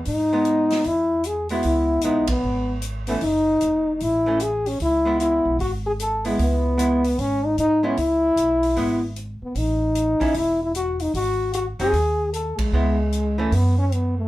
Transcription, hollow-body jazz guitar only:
X:1
M:4/4
L:1/8
Q:"Swing" 1/4=151
K:C#m
V:1 name="Hollow-body jazz guitar"
z [G,B,]3 z3 [G,B,E]- | [G,B,E]2 [G,B,E] z4 [E,A,C] | z4 z [E,A,C] z2 | z [G,B,E]3 z3 [G,B,E]- |
[G,B,E]2 [G,B,E] z4 [G,B,E] | z4 [G,B,E] z3 | z3 [=G,CE] z4 | z3 [F,^B,D] z4 |
[G,B,E] z2 [E,A,C] z4 |]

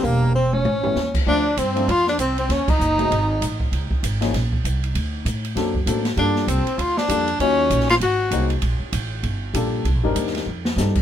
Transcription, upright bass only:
X:1
M:4/4
L:1/8
Q:"Swing" 1/4=196
K:Dphr
V:1 name="Upright bass" clef=bass
=E,,,4 A,,,2 _E,,2 | D,,2 G,,2 F,,2 C,,2 | E,, z _G,,,2 _A,,,2 =A,,,2 | _D,, z _A,,,2 B,,,2 C,,2 |
D,,2 A,,2 ^F,,2 A,,2 | G,,2 C,, z D,,2 F,,2 | E,,2 B,,,2 _A,,,2 C,,2 | B,,, z A,,,2 G,,,2 B,,,2 |
(3C,, B,,, G,,, E,,2 F,,2 G,,2 |]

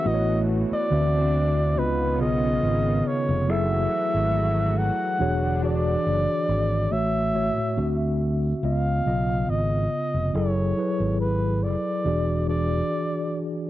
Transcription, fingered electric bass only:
X:1
M:4/4
L:1/16
Q:"Swing 16ths" 1/4=70
K:C#m
V:1 name="Fingered electric bass" clef=bass
A,,,3 z =D,,4 C,,2 B,,,2 G,,,2 z ^E,,, | F,,,2 z G,,,4 z E,,,4 F,,, z G,,,2 | A,,,3 z =D,,4 C,,2 B,,,2 G,,,2 z ^E,,, | F,,,2 z G,,,4 z E,,,4 z4 |]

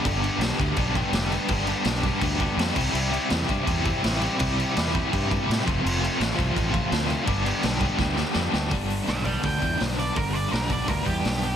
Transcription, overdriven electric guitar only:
X:1
M:4/4
L:1/8
Q:1/4=166
K:Gmix
V:1 name="Overdriven electric guitar"
[G,,D,G,B,DG] [G,,D,G,B,DG] [G,,D,G,B,DG] [G,,D,G,B,DG] [G,,D,G,B,DG] [G,,D,G,B,DG] [G,,D,G,B,DG] [G,,D,G,B,DG] | [G,,D,G,B,DG] [G,,D,G,B,DG] [G,,D,G,B,DG] [G,,D,G,B,DG] [G,,D,G,B,DG] [G,,D,G,B,DG] [G,,D,G,B,DG] [C,G,CEG] | [C,G,CEG] [C,G,CEG] [C,G,CEG] [C,G,CEG] [C,G,CEG] [C,G,CEG] [C,G,CEG] [C,G,CEG] | [C,G,CEG] [C,G,CEG] [C,G,CEG] [C,G,CEG] [C,G,CEG] [C,G,CEG] [C,G,CEG] [F,,C,F,A,CF] |
[F,,C,F,A,CF] [F,,C,F,A,CF] [F,,C,F,A,CF] [F,,C,F,A,CF] [F,,C,F,A,CF] [F,,C,F,A,CF] [F,,C,F,A,CF] [F,,C,F,A,CF] | [G,,D,G,B,DG] [G,,D,G,B,DG] [G,,D,G,B,DG] [G,,D,G,B,DG] [G,,D,G,B,DG] [G,,D,G,B,DG] [G,,D,G,B,DG] [G,,D,G,B,DG] | [G,,D,G,B,D] [G,B,D] [D,G,B,D] [G,,D,G,B,D] [D,G,B,D] [G,,D,G,B,D] [D,G,B,D] [G,B,D] | [G,,D,G,B,D] [G,B,D] [D,G,B,D] [G,,D,G,B,D] [D,G,B,D] [G,,D,G,B,D] [D,G,B,D] [G,B,D] |]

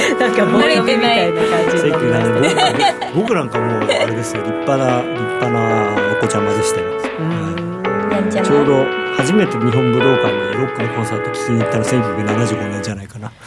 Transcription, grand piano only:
X:1
M:4/4
L:1/16
Q:"Swing 16ths" 1/4=112
K:Bdor
V:1 name="Grand piano"
[F,B,^DA]4 z6 [F,B,DA]4 z2 | [F,B,^DA]4- [F,B,DA] z4 z [F,B,=D^DA]4 z2 | [E,B,DG]4- [E,B,DG] z4 z [E,B,DG]4 [A,B,CA]2- | [A,B,CA]4 z6 [B,CGA]4 [F,B,D^DA]2- |
[F,B,D^DA]4 z6 [F,B,DA]4 z2 | [E,B,DG]2 z4 [E,B,DG]2 [E,B,DG]2 z [E,B,DG]2 z3 |]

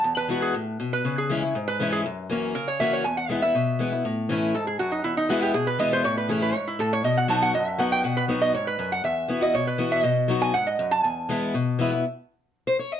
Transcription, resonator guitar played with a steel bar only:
X:1
M:4/4
L:1/16
Q:1/4=240
K:E
V:1 name="Resonator guitar played with a steel bar"
z2 B4 G2 z6 B2- | B2 G2 z6 B4 G2 | z8 ^A2 c2 e2 c2 | g2 f2 e2 e8- e z |
z8 A2 G2 F2 D2 | E2 D2 F2 =G2 ^G2 B2 d2 =c2 | c2 B2 G2 B2 c2 E2 A2 c2 | d2 f2 a2 f2 d2 e2 f2 =g2 |
f2 B2 z2 d2 c2 B4 f2 | e6 d2 c2 B4 e2 | d6 g2 f2 d4 a2 | g6 z8 z2 |
z16 |]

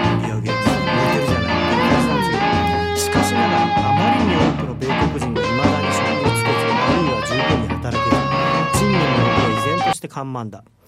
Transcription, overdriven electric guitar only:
X:1
M:4/4
L:1/16
Q:"Swing" 1/4=97
K:Bbmix
V:1 name="Overdriven electric guitar"
z4 z [B,,F,A,D] z3 [B,,F,A,D] z [B,,F,A,D] z3 [B,,F,A,D] | z4 z [B,,F,A,D] z3 [B,,F,A,D] z [B,,F,A,D] z3 [B,,F,A,D] | z4 z [E,B,_DG] z3 [E,B,DG] z [E,B,DG] z3 [E,B,DG] | z4 z [=E,B,^CG] z3 [E,B,CG] z [E,B,CG] z3 [E,B,CG] |]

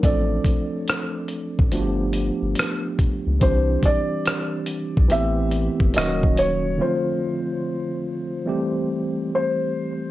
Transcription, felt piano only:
X:1
M:4/4
L:1/8
Q:"Swing 16ths" 1/4=71
K:C
V:1 name="Felt piano"
d6 z2 | c d3 e2 _e _d | c6 c2 |]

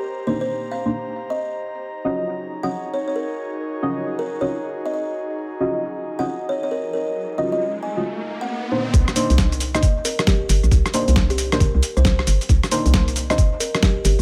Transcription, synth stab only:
X:1
M:4/4
L:1/16
Q:"Swing 16ths" 1/4=135
K:Cm
V:1 name="Synth stab"
z2 [B,DEc]4- [B,DEc] [B,DEc] z8 | z2 [_DF_Ge]4- [DFGe] [DFGe] z8 | z2 [_DF_Ge]4- [DFGe] [DFGe] z8 | z2 [_DF_Ge]4- [DFGe] [DFGe] z8 |
z2 [_DF_Ge]4- [DFGe] [DFGe] z6 [B,=DEc]2- | [B,DEc]2 [B,DEc]4- [B,DEc] [B,DEc] z8 | z2 [B,DEc]4- [B,DEc] [B,DEc] z8 | z2 [B,DEc]4- [B,DEc] [B,DEc] z8 |]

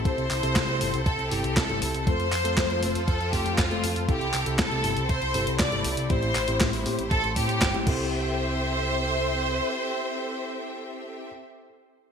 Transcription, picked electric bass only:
X:1
M:4/4
L:1/16
Q:1/4=119
K:C
V:1 name="Picked electric bass" clef=bass
C,, C,, C,, C,, C,, C,, G,,, C,, C,, C,, G,,, C,, C,, G,,, C,, C,, | F,, F,, F,, F,, F,, F,, F,,, F,, F,, F,, F,,, F,, F,, F,,, F,, F,, | C,, C,, C,, C,, C,, C,, G,,, C,, C,, C,, G,,, C,, C,, G,,, C,, C,, | A,,, A,,, A,,, A,,, A,,, A,,, A,, A,,, A,,, A,,, A,, A,, G,,, A,,, C,,2- |
C,,12 z4 | z16 |]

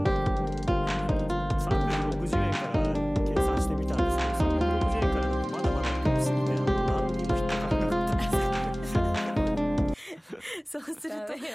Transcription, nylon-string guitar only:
X:1
M:4/4
L:1/8
Q:1/4=145
K:Gphr
V:1 name="Nylon-string guitar"
G2 z F2 E F2 | G2 z F2 E D2 | G2 z F2 E F2 | G2 z F2 E D2 |
G2 z F2 E F2 | G2 z F2 E D2 |]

